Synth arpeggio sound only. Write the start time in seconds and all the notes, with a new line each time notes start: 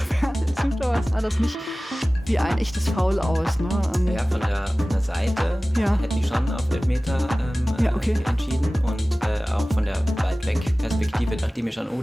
0.23 D4
0.35 A3
0.71 A3
0.95 F4
1.43 D4
1.55 E4
1.67 E4
1.91 C4
2.39 D4
2.51 A3
2.87 A3
3.11 F4
3.59 D4
3.71 A3
4.07 A3
4.31 F4
4.79 D4
4.91 A3
5.27 A3
5.51 F4
5.99 D4
6.11 A3
6.47 A3
6.71 F4
7.19 D4
7.31 A3
7.67 A3
7.91 F4
8.39 D4
8.51 A3
8.87 A3
9.11 F4
9.59 D4
9.71 A3
10.07 A3
10.31 F4
10.79 D4
10.91 A3
11.27 A3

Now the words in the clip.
Fernsehzuschauers sah das nicht wie ein echtes Foul aus. Ne? Ähm ja, von der, von der Seite ja. hätte ich schon auf Elfmeter ähm, ja, okay. äh, entschieden und äh, auch von der weit weg Perspektive dachte ich mir schon, oh,